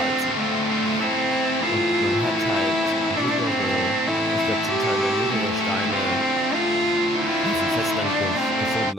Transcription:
Already playing: C4
0.07 D3 A3 C4 F4
0.23 D3 A3 C4 F4
0.38 D2 A2 D3 A3 C4 F4
0.68 D3 A3 C4 F4
0.85 D3 A3 C4 F4
0.99 A2 E3 A3 C4 E4 A4
1.15 A3 C4 E4 A4
1.30 A3 C4 E4 A4
1.62 A2 E3 A3 C4 E4 F4 A4
1.92 A3 C4 E4 A4
2.07 A3 C4 E4 A4
2.23 E4
2.37 A3 C4 E4 A4
2.53 A3 C4 E4 A4
2.68 A3 C4 E4 A4
2.83 A2 E3 A3 C4 E4 A4
3.14 A3 C4 D4 E4 A4
3.29 A3 C4 E4 A4
3.45 A2 E3 A3 C4 E4 A4
3.60 A3 C4 E4 A4
3.76 A3 C4 E4 A4
4.06 A2 E3 A3 C4 E4 A4
4.38 A3 C4 E4 A4
4.52 A3 C4 E4 A4
4.69 G4
4.84 A3 C4 E4 A4
4.98 A3 C4 E4 A4
5.13 A3 C4 E4 A4
5.28 A2 E3 A3 C4 E4 A4
5.32 A3
5.59 A3 C4 E4 A4
5.74 A3 C4 E4 A4
5.90 D2 A2 D3 A3 C4 F4
6.05 D3 A3 C4 F4
6.20 D3 A3 C4 F4
6.51 D2 A2 D3 A3 C4 F4
6.82 D3 A3 C4 F4
6.98 D3 A3 C4 F4
7.14 E4
7.28 D3 A3 C4 F4
7.43 D3 A3 C4 F4
7.59 D3 A3 C4 F4
7.74 D2 A2 D3 A3 C4 F4
8.06 D3 A3 C4 D4 F4
8.21 D3 A3 C4 F4
8.35 D2 A2 D3 A3 C4 F4
8.51 D3 A3 C4 F4
8.66 D3 A3 C4 F4

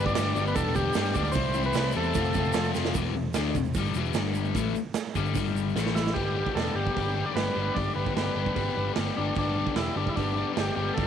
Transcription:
Already playing: G1 G2 D3
0.00 G3 B3 D4 G4
0.06 D5, kick, shaker
0.15 G1 G2 D3 G3 B3 D4 D5, snare, open hi-hat, shaker
0.19 G4
0.34 G1 G2 D3 G3 B3 D4 G4, shaker
0.47 B4, shaker
0.54 E1 G2 D3 G3 B3 D4 G4 A4, kick, open hi-hat, shaker
0.74 G2 D3 G3 B3 D4 G4, kick, shaker
0.93 G2 D3 G3 B3 D4, snare, open hi-hat, shaker
0.98 G4
1.04 shaker
1.13 D2 G2 D3 G3 B3 D4 D5, kick, shaker
1.17 G4
1.24 D5, shaker
1.32 C3 E3 G3 C4 E4 C5, kick, open hi-hat, shaker
1.36 C2
1.53 C2 C3 E3 G3 C4 E4, shaker
1.62 B4, shaker
1.73 C2 C3 E3 G3 C4 E4, snare, open hi-hat, shaker
1.82 shaker
1.91 E2 C3 E3, shaker
1.96 G3 C4 E4 A4
2.03 shaker
2.14 F1 F2 C3 F3 A3 C4, kick, open hi-hat, shaker
2.18 F4
2.24 shaker
2.33 F1 F2 C3 F3 A3 C4, kick, shaker
2.37 F4
2.44 shaker
2.53 F1 F2 C3 F3, snare, open hi-hat, shaker
2.57 A3 C4 F4
2.64 shaker
2.75 F1 F2 C3 F3 A3 C4 F4, snare, shaker
2.84 snare, shaker
2.94 E1 E2 B2 E3, kick, open hi-hat, shaker
3.14 E1 F2 C3
3.34 D2 D3 A3 D4, snare, open hi-hat, shaker
3.55 E1 F2 C3, kick, shaker
3.65 shaker
3.74 G1 G2 D3 G3, kick, open hi-hat, shaker
3.86 shaker
3.93 E1 E2 B2, shaker
3.98 E3
4.05 shaker
4.13 G1 G2 D3 G3, snare, open hi-hat, shaker
4.34 shaker
4.44 shaker
4.54 A1 A2 E3 A3, kick, open hi-hat, shaker
4.75 shaker
4.94 snare, open hi-hat, shaker
5.15 G1 G2 D3 G3, kick, shaker
5.25 shaker
5.34 G1 G2 D3 G3, kick, open hi-hat, shaker
5.47 shaker
5.56 shaker
5.69 shaker
5.75 A1 A2 E3 A3, snare, shaker
5.86 snare
5.95 E4, snare, shaker
6.05 snare, shaker
6.14 G1 G2 D3 G3 B3 D4 G4, kick, open hi-hat
6.35 G3 B3 D4 G4
6.46 kick
6.55 E1 G2 D3 G3 B3 A4, snare, open hi-hat
6.59 D4 G4
6.74 G1 D4 G4
6.79 G3 B3
6.87 kick
6.94 G1 G3 B3 G4, kick, open hi-hat
6.98 D4 G4
7.14 D3 G3 B3 D4 G4
7.19 G2
7.26 D5
7.34 G1 G3 B3 D4 B4, snare, open hi-hat
7.39 G4
7.55 G1 B3 D4 G4
7.59 G3
7.74 G1 G2 D3 G3 B3 D5, kick, open hi-hat
7.78 D4 G4
7.94 G1 B3 D4 G4 B4
7.99 G3
8.06 kick
8.15 G1 G2 D3 G3 B3 D4 B4, snare, open hi-hat
8.20 G4
8.35 G1 B3 D4 G4
8.40 G3
8.46 kick
8.54 G1 G3 B3 D4, kick, open hi-hat
8.58 G4
8.76 G1 D3 G3 B3 D4 G4
8.80 G2
8.96 G1 G3 B3 D4, snare, open hi-hat
9.00 G4
9.17 G1 G3 B3 D4 G4
9.35 G1 G2 D3 D4, kick, open hi-hat
9.40 G3 B3 D4 G4
9.56 B3 D4 G4
9.61 G3
9.67 kick
9.75 E1 G2 D3 G3 B3 D4 E4 G4, snare, open hi-hat
9.96 G1 D4 G4
10.00 G3 B3
10.07 E4, kick
10.16 G1 G3 B3 D4, kick, open hi-hat
10.20 G4
10.37 G2 D3 G3 B3 D4 G4
10.56 G1 G3 B3 D4, snare, open hi-hat
10.60 G4
10.76 G1 B3 D4 G4
10.80 G3
10.94 G1 G2 D3 G3 A4, kick, open hi-hat
10.98 B3 D4 G4

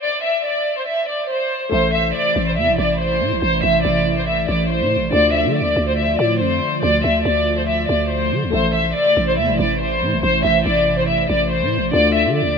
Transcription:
0.02 D5
0.23 E5
0.45 D5
0.77 C5
0.87 E5
1.08 D5
1.30 C5
1.69 A1 C3 E3 A3 E4 A4 C5 E5
1.93 E5
2.15 D5
2.36 A1
2.47 C5
2.57 E2 E5
2.68 A1
2.78 A1 D5
3.00 C5
3.21 A2
3.32 A1
3.42 A1 C5
3.63 A1 E5
3.85 A1 D5
4.17 C5
4.28 E5
4.49 A1 D5
4.70 C5
4.81 A2
4.97 A1
5.10 D2 D3 F3 A3 F4 D5
5.34 E5
5.45 D3
5.55 D5
5.61 D2
5.76 D2
5.88 C5
5.98 E5
6.19 A2 D5
6.40 F2 C5
6.83 D2 D5
7.04 D2 E5
7.25 D2 D5
7.58 C5
7.68 E5
7.89 D2 D5
8.11 C5
8.32 D3
8.43 D2
8.50 A1 C3 E3 A3 E4 A4 C5 E5
8.74 E5
8.96 D5
9.17 A1
9.28 C5
9.38 E2 E5
9.49 A1
9.59 A1 D5
9.81 C5
10.02 A2
10.13 A1
10.23 A1 C5
10.44 A1 E5
10.66 A1 D5
10.98 C5
11.08 E5
11.30 A1 D5
11.51 C5
11.62 A2
11.78 A1
11.91 D2 D3 F3 A3 F4 D5
12.15 E5
12.26 D3
12.36 D5
12.42 D2

